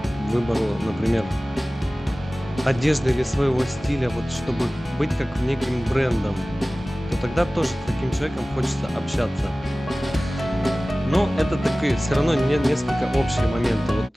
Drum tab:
CC |----------------|----------------|----------------|----------------|
RD |----------------|----------------|----------------|----------------|
HH |x-x-x-x-x-x-x-x-|x-x-x-x-x-x-x-x-|x-x-x-x-x-x-x-x-|x-x-x-x-x-x-x-x-|
SD |----o-------o---|----o-------o---|----o-------o---|----o-------o---|
BD |o-------o-o---o-|o-------o-o---o-|--------o-o---o-|o-------o-o---o-|

CC |----------------|x---------------|----------------|
RD |----------------|--x-x-x-x-x-x-x-|x-x-x-x-x-x-x-x-|
HH |x-x-x-x-x-x-----|----------------|----------------|
SD |----o-------o-oo|----o-------o---|----o-------o---|
BD |o-------o-o-----|o-------o-o---o-|o-------o-o---o-|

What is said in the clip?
выбору, например, одежды или своего стиля, вот чтобы быть как неким брендом, то тогда тоже с таким человеком хочется общаться. Но это такие все равно не, несколько общие моменты. Вот